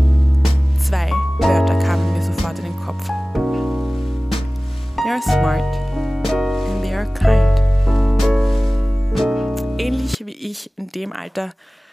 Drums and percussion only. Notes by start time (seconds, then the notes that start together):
0.45 brush sweep, snare, hi-hat pedal
1.42 brush sweep, snare
2.38 brush sweep, snare, hi-hat pedal
3.35 brush sweep
4.31 brush sweep, snare, hi-hat pedal
5.29 brush sweep, snare
6.25 brush sweep, snare, hi-hat pedal
7.22 brush sweep
8.19 brush sweep, snare, hi-hat pedal
9.16 brush sweep, snare